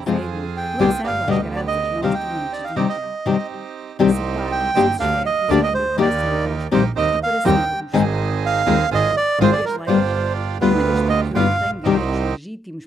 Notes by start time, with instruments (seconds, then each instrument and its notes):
0.06 double bass F2, nylon-string guitar C3 F3 G#3 C4 F4, bandoneon C4 F4 G#4
0.57 bandoneon G5
0.79 double bass C2, nylon-string guitar B2 D3 G3 B3 G4, bandoneon C4 F4 G#4
1.03 double bass G1, bandoneon B3 D4 G4
1.07 bandoneon F5
1.27 double bass D2, nylon-string guitar B2 D3 G3 B3 G4, bandoneon D3 B3 G4 D#5
1.56 bandoneon D5
1.67 bandoneon D#5
2.01 nylon-string guitar C3 D#3 G3 C4 G4, bandoneon C4 D#4 G4 F5
2.14 bandoneon G5
2.53 bandoneon D5
2.64 bandoneon F5
2.75 nylon-string guitar C3 D#3 G3 C4 G4, bandoneon C4 D#4 G4
2.89 bandoneon D#5
3.25 nylon-string guitar C3 D#3 G3 C4 G4, bandoneon C4 D#4 G4
3.99 double bass C2, nylon-string guitar C3 D#3 G3 C4 G4, bandoneon C4 D#4 G4
4.52 bandoneon G5
4.74 double bass G1, nylon-string guitar D3 A#3 D4 G4, bandoneon C4 D#4 G4
4.98 double bass D2, bandoneon A#3 D4 G4 F5
5.26 bandoneon D#5
5.48 double bass D2, nylon-string guitar D3 A#3 D4 G4, bandoneon A#3 D4 G4 D5
5.63 bandoneon D#5
5.74 double bass C#2, bandoneon C5
5.97 double bass D#2, nylon-string guitar D#3 A#3 D#4 G4, bandoneon A#3 D#4 G4
6.02 bandoneon D5
6.71 double bass A#1, nylon-string guitar D#3 G3 C4 G4, bandoneon A#3 D#4 G4 C5
6.96 double bass D#2, bandoneon C4 D#4 G4 D#5
7.23 bandoneon F5
7.44 double bass D#2, nylon-string guitar D#3 G3 C4 G4, bandoneon C4 D#4 G4 G5
7.93 double bass G#1, nylon-string guitar D#3 G#3 C4 D#4 G#4, bandoneon C4 D#4 G#4
8.46 bandoneon F5
8.66 double bass D#2, nylon-string guitar G#3 C4 F4, bandoneon C4 D#4 G#4
8.90 double bass G#1, bandoneon C4 F4 G#4
8.95 bandoneon D#5
9.17 bandoneon D5
9.39 double bass G#1, nylon-string guitar G#3 C4 F4, bandoneon C4 F4 G#4 C5
9.53 bandoneon D5
9.65 bandoneon A#4
9.87 double bass G1, nylon-string guitar G3 B3 F4, bandoneon D4 F4 G4 C5
10.61 double bass D2, nylon-string guitar G3 B3 F4, bandoneon B3 F4 G4 B4
11.09 bandoneon D#5
11.34 double bass G1, nylon-string guitar G3 B3 F4, bandoneon B3 F4 G4 F5
11.58 double bass A#1
11.83 double bass C2, nylon-string guitar C3 D#3 G3 C4 G4, bandoneon C4 D#4 G4